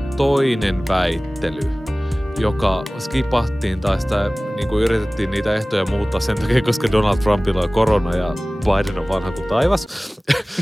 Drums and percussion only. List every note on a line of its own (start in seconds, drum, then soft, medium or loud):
0.12 closed hi-hat soft
0.37 closed hi-hat medium
0.61 kick medium
0.61 closed hi-hat medium
0.87 finger snap loud
0.87 closed hi-hat medium
1.12 closed hi-hat soft
1.36 closed hi-hat medium
1.61 kick loud
1.61 closed hi-hat medium
1.86 closed hi-hat medium
2.12 kick loud
2.12 closed hi-hat soft
2.36 closed hi-hat medium
2.62 kick medium
2.86 finger snap loud
2.86 closed hi-hat medium
3.12 closed hi-hat medium
3.61 closed hi-hat medium
3.87 kick loud
3.87 closed hi-hat medium
4.12 closed hi-hat soft
4.37 closed hi-hat medium
4.61 kick medium
4.61 closed hi-hat medium
4.87 finger snap loud
4.87 closed hi-hat medium
5.12 closed hi-hat soft
5.36 closed hi-hat medium
5.61 closed hi-hat medium
5.86 closed hi-hat medium
6.12 closed hi-hat soft
6.37 kick medium
6.37 closed hi-hat medium
6.87 finger snap loud
6.87 closed hi-hat medium
7.12 kick medium
7.12 closed hi-hat medium
7.62 closed hi-hat medium
7.87 kick loud
7.87 closed hi-hat medium
8.12 closed hi-hat soft
8.37 closed hi-hat medium
8.62 kick medium
8.62 closed hi-hat medium
8.87 finger snap loud
8.87 closed hi-hat medium
9.12 closed hi-hat soft
9.36 closed hi-hat medium
9.62 kick loud
9.62 closed hi-hat medium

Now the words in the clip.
toinen väittely– joka skipattiin tai sitä niin kuin yritettiin niitä ehtoja muuttaa sen takia, koska Donald Trumpilla on korona ja Biden on vanha kuin taivas.